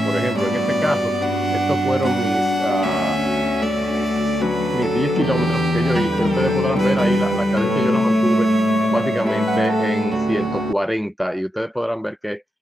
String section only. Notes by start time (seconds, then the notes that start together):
Already playing: A2 E3 C#4
0.33 G2 B3 F#4
2.80 D2 D3 F#4
5.17 E2 D3 G5
7.56 A2 G3 E5
10.11 D2 C#4 F#4